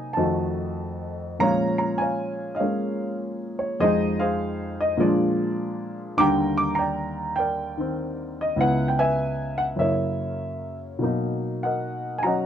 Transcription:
0.00 0.15 C3 medium
0.00 0.17 F#3 soft
0.00 0.19 A#3 soft
0.00 0.20 D#4 medium
0.00 0.14 D#5 medium
0.00 0.18 G#5 medium
0.13 1.40 F2 medium
0.13 1.40 D#3 soft
0.13 1.36 D#5 medium
0.13 1.14 A5 medium
0.18 1.41 A3 soft
0.18 1.41 F#4 medium
1.39 3.81 A#2 medium
1.39 3.80 F3 soft
1.39 2.59 G#3 soft
1.39 2.62 C#4 medium
1.39 2.00 C#5 medium
1.39 2.00 F5 medium
1.39 1.77 A#5 medium
1.78 2.01 A#5 medium
1.98 2.59 C#5 medium
1.98 2.55 F5 medium
1.98 2.57 G#5 medium
2.55 2.61 D#5 medium
2.55 3.15 F5 medium
2.60 3.81 G#3 soft
2.60 3.81 A#3 soft
2.60 3.82 C#4 soft
2.60 3.76 G#4 soft
2.60 3.57 C#5 soft
3.59 3.79 C#5 medium
3.80 4.99 F2 medium
3.80 4.98 F3 soft
3.80 4.99 G#3 medium
3.80 4.19 G#4 medium
3.80 4.18 C5 medium
3.80 4.22 D#5 medium
3.84 5.01 D#4 medium
4.20 4.96 G#4 medium
4.20 4.95 C5 medium
4.20 4.81 F5 medium
4.81 5.01 D#5 medium
4.97 6.17 A#2 medium
4.97 6.18 F3 medium
4.97 6.19 G#3 medium
4.97 6.14 F4 medium
4.97 6.14 G#4 medium
4.97 5.95 D5 medium
5.03 6.20 D4 medium
6.17 8.56 D#2 medium
6.17 7.76 D#3 medium
6.17 8.58 G3 medium
6.17 6.77 G5 medium
6.17 6.74 A#5 medium
6.17 6.27 D6 loud
6.22 8.59 D3 medium
6.58 6.76 D6 medium
6.75 7.37 D5 medium
6.75 7.34 G5 medium
6.75 7.32 A#5 medium
7.36 8.54 A#4 medium
7.36 8.53 D5 medium
7.36 7.92 G5 medium
7.78 8.57 D#3 soft
7.78 8.59 C4 medium
8.41 8.60 D#5 medium
8.56 9.77 C#2 medium
8.56 9.76 C#3 medium
8.56 9.78 B3 soft
8.56 9.78 E4 medium
8.61 8.97 B4 medium
8.61 8.87 F#5 medium
8.88 8.97 G5 medium
8.99 9.74 B4 medium
8.99 9.75 E5 medium
8.99 9.60 G#5 medium
9.58 9.63 F#5 medium
9.76 11.01 F#2 soft
9.76 11.01 C#3 soft
9.76 11.00 A#3 soft
9.76 10.77 E5 medium
9.80 11.03 E4 medium
9.80 10.99 A#4 soft
9.80 10.99 C#5 medium
10.99 12.45 B2 medium
10.99 12.22 F#3 soft
10.99 12.45 A#3 soft
11.04 12.45 D#4 medium
11.63 12.45 A#4 soft
11.63 12.25 D#5 soft
11.63 12.21 F#5 medium
12.18 12.23 G#5 medium
12.23 12.45 F#3 soft
12.23 12.45 C#4 soft
12.23 12.45 D#5 medium
12.23 12.45 F#5 medium
12.23 12.45 A#5 medium

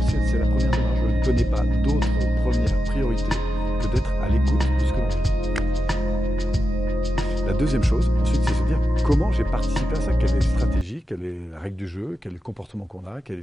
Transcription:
0.00 0.38 A#1 medium
0.00 7.81 G#3 medium
0.00 2.67 C#4 medium
0.00 10.81 D#4 medium
0.00 10.81 C5 medium
0.00 10.81 D#5 medium
0.08 kick loud
0.08 shaker soft
0.27 shaker soft
0.41 2.64 A#1 medium
0.60 shaker soft
0.73 cross-stick medium
0.73 shaker soft
1.24 shaker soft
1.37 kick loud
1.37 shaker soft
1.56 shaker soft
1.88 shaker soft
2.02 cross-stick medium
2.02 shaker soft
2.20 shaker soft
2.53 shaker soft
2.67 4.25 F1 medium
2.67 kick loud
2.67 shaker soft
2.85 shaker soft
2.95 8.99 F4 medium
3.18 shaker soft
3.31 cross-stick medium
3.31 shaker soft
3.82 shaker soft
3.96 kick loud
3.96 shaker soft
4.29 4.90 C2 medium
4.47 shaker soft
4.61 cross-stick medium
4.61 shaker soft
4.79 shaker soft
4.93 5.55 F1 medium
5.11 shaker soft
5.25 kick loud
5.25 shaker soft
5.43 shaker soft
5.58 7.81 F1 medium
5.75 shaker soft
5.89 cross-stick medium
5.89 shaker soft
6.40 shaker soft
6.54 kick loud
6.54 shaker soft
7.05 shaker soft
7.18 cross-stick medium
7.18 shaker soft
7.37 shaker soft
7.69 shaker soft
7.83 9.42 A#1 loud
7.83 10.81 G#3 medium
7.83 kick medium
7.83 shaker soft
8.01 10.81 C#4 medium
8.01 shaker soft
8.34 shaker soft
8.47 cross-stick medium
8.47 shaker soft
8.98 shaker soft
9.11 kick medium
9.11 shaker soft
9.45 10.06 F1 medium
9.62 shaker soft
9.76 cross-stick medium
9.76 shaker soft
9.95 shaker soft
10.09 10.71 A#1 medium
10.27 shaker soft
10.41 kick medium
10.41 shaker medium
10.60 shaker soft
10.73 10.81 A#1 medium

